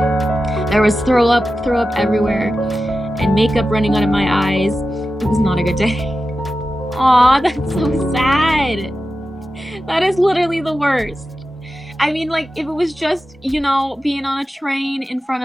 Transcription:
Already playing: D2 F#5
0.02 C#5
0.29 E5
0.56 F#4
0.85 G#4
1.12 F#4
1.42 E5
1.70 F#5
1.98 A2 C#5
2.27 E5
2.57 C#5
2.88 E5
3.20 D2 A5
3.55 C#5
3.88 D4 F#5
4.21 A5
4.56 C#5
4.90 A4
5.25 D2 A#5
5.62 C5
5.99 E5
6.38 A#5
6.79 C5
7.19 A#4
7.58 D2
7.66 A2
7.75 F#3
7.83 A3
7.91 C#4
7.99 F#4

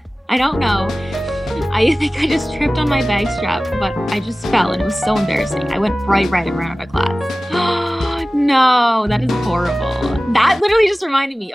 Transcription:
0.52 F#1 F#3 A#3 F4 G#4 A#4, brush sweep, kick
0.78 C#5
0.89 snare, hi-hat pedal
1.12 D#5, snare
1.28 C#5
1.46 C#2 A#4, snare
1.59 F#1 G#4, brush sweep, kick
2.30 E3 A#3 D#4 G#4, snare, hi-hat pedal
2.64 B1 D#3 A#3 B3 F#4 B4, brush sweep, kick
2.91 D#5
3.00 snare, hi-hat pedal
3.25 F5, snare
3.38 E2 D#5
3.60 C#5
3.72 A1 C5, brush sweep, kick
3.96 F3 A3 C#4 G4
4.08 snare, hi-hat pedal
4.44 F3 A3 C#4 G4, snare, hi-hat pedal
4.67 C#5
4.79 D2 D5, brush sweep, kick
5.02 F#5
5.15 E5, snare, hi-hat pedal
5.28 snare
5.38 D5, snare
5.50 E3 C#4 D4 F#4 C#5
5.75 muted upright bass stroke
5.87 C#2 B4, brush sweep, kick
6.09 D#3 B3 C#4 F4
6.23 snare, hi-hat pedal
6.45 D#3 B3 C#4 F4
6.93 F#2 F#3 A#3 F4 G#4, brush sweep, kick
6.98 A#4
7.21 C#5
7.29 snare, hi-hat pedal
7.41 snare
7.52 F#3 A#3 F4 G#4, snare
7.67 A#4
8.00 G#4, kick, crash
9.07 B1, brush sweep, kick
9.29 D#3 A#3 B3 F#4 B4, snare, ride
9.42 hi-hat pedal
9.65 D#5, snare
9.82 C#5
9.91 snare
10.02 D3 G#3 C#4 F#4, snare
10.14 E2, brush sweep, kick
10.18 B4
10.49 snare, hi-hat pedal

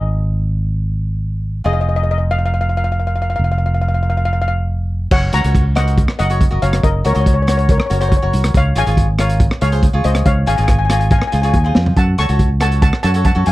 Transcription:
Already playing: G#1 D#4 G#4 C5 D#5
1.64 F1 F4 G#4 C5 D#5
1.73 D#5
1.81 D#5
1.89 D#5
1.96 D#5
2.04 D#5
2.11 D#5
2.18 D#5
2.31 F5
2.39 F5
2.46 F5
2.54 F5
2.61 F5
2.69 F5
2.77 F5
2.84 F5
2.92 F5
3.00 F5
3.07 F5
3.16 F5
3.22 F5
3.30 F5
3.36 F1 F5
3.44 F5
3.52 F5
3.58 F5
3.66 F5
3.75 F5
3.82 F5
3.88 F5
3.94 F5
4.03 F5
4.10 F5
4.17 F5
4.25 F5
4.33 F5
4.42 F5
4.48 F5
5.11 F#1 C#5 F#5, kick, crash
5.33 C#2 F#4 A#4 C#5 F#5 A#5, closed hi-hat
5.44 C#2 F#4 A#4 C#5, closed hi-hat
5.55 kick, closed hi-hat
5.75 F#4 A#4 C5 D#5 F#5, cross-stick, closed hi-hat
5.87 closed hi-hat
5.98 kick, closed hi-hat
6.08 cross-stick
6.19 F#1 F#4 A#4 D#5 F#5, closed hi-hat
6.30 F#4 A#4 C#5, closed hi-hat
6.41 kick, closed hi-hat
6.51 F#1 F#4 A#4 D#5
6.62 F#1 C#5 F5, closed hi-hat
6.73 cross-stick, closed hi-hat
6.83 F#1 A#4 D#5, kick, closed hi-hat
7.05 C#2 F#4 A#4 C#5, closed hi-hat
7.13 C#2 F#4 A#4 C#5 D#5, closed hi-hat
7.21 C#5
7.26 C#5, kick, closed hi-hat
7.34 C#5
7.42 C#5
7.47 F#4 A#4 C#5, cross-stick, closed hi-hat
7.57 C#5, closed hi-hat
7.69 A#4 C#5, kick, closed hi-hat
7.78 C#5, cross-stick
7.86 C#5
7.90 F#1 F#4 A#4 C#5, closed hi-hat
8.00 F#4 A#4 C5 C#5, closed hi-hat
8.09 C#5, kick, closed hi-hat
8.17 C#5
8.22 F#1 F#4 A#4 C#5
8.33 C2, closed hi-hat
8.44 cross-stick, closed hi-hat
8.54 C#2 C#5 F5, kick, closed hi-hat
8.75 G#1 F4 G#4 C#5 F5 G#5, closed hi-hat
8.86 G#1 F4 G#4 C#5, closed hi-hat
8.97 kick, closed hi-hat
9.18 F4 G#4 A#4 C#5 F5, cross-stick, closed hi-hat
9.29 closed hi-hat
9.40 kick, closed hi-hat
9.51 cross-stick
9.61 C#2 F4 G#4 C#5 F5, closed hi-hat
9.72 F4 G#4 C5, closed hi-hat
9.83 kick, closed hi-hat
9.93 C#2 F4 G#4 C#5
10.04 C#2 C5 D#5, closed hi-hat
10.15 cross-stick, closed hi-hat
10.26 C#2 C#5 F5, kick, closed hi-hat
10.46 G#1 F4 G#4 C#5 F5 G#5, closed hi-hat
10.56 G#1 F4 G#4 C#5 G#5, closed hi-hat
10.64 G#5
10.68 G#5, kick, cross-stick, closed hi-hat
10.79 G#5
10.85 G#5
10.90 F4 G#4 C#5 G#5, cross-stick, closed hi-hat
11.00 G#5, closed hi-hat
11.11 F5 G#5, kick, closed hi-hat
11.19 G#5, cross-stick
11.27 G#5
11.32 C#2 F4 G#4 C5 G#5, closed hi-hat
11.42 F4 G#4 C#5 G#5, closed hi-hat
11.49 G#5
11.54 D#2 G#5, kick, closed hi-hat
11.64 F4 G#4 C5 G#5
11.75 F2, snare
11.86 floor tom
11.96 F#2 F#5 A5, kick, closed hi-hat
12.18 C#2 F#4 A4 C#5 A5 C#6, closed hi-hat
12.29 C#2 F#4 A4 C#5, closed hi-hat
12.39 kick, closed hi-hat
12.60 F#4 A4 C#5 F#5 A5, cross-stick, closed hi-hat
12.71 closed hi-hat
12.82 F#5 A5, kick, closed hi-hat
12.93 cross-stick
13.03 F#2 F#4 A4 C#5 F#5 A5, closed hi-hat
13.14 F#4 A4 C#5, closed hi-hat
13.25 F#5 A5, kick, closed hi-hat
13.35 F#2 F#4 A4 C#5
13.46 F#2 F5 G#5, closed hi-hat

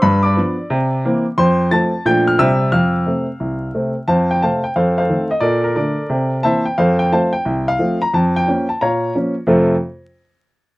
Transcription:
0.02 G2 B4 B5
0.23 D5 D6
0.37 F3 B3 D4
0.70 C3
1.05 E3 A#3 C4
1.38 F2 C5 C6
1.71 F3 A3 C4 A5 A6
2.05 A#2 F3 A3 D4 G5 G6
2.27 F6
2.39 C3 G3 C4 E5 E6
2.72 F2 F5 F6
3.06 C3 A3 C4
3.40 C2
3.74 C3 A3 C4
4.08 F2 C5 F5 A5
4.31 G5
4.42 C3 A3 C4 C5 F5 A5
4.64 G5
4.76 F2 A4 C5 F5
4.98 A4 C5 F5
5.09 D#3 A3 C4
5.31 D#5
5.40 A#2 A4 A#4 D5
5.64 A#4
5.76 D3 A3 D4 A4 A#4 D5
6.10 C3
6.43 E3 A#3 C4 C5 E5 A5
6.66 G5
6.78 F2 A4 C5 F5
6.99 G5
7.12 F3 A3 C4 C5 F5 A5
7.33 G5
7.45 C2
7.68 F5
7.79 F3 A3 C4
8.02 A#5
8.14 F2 A5
8.36 G5
8.47 F3 A#3 C#4
8.69 A5
8.81 A#2 C#5 F5 A#5
9.15 F3 A#3 C#4
9.47 F2 C3 A3 C4 F4 A4 A5

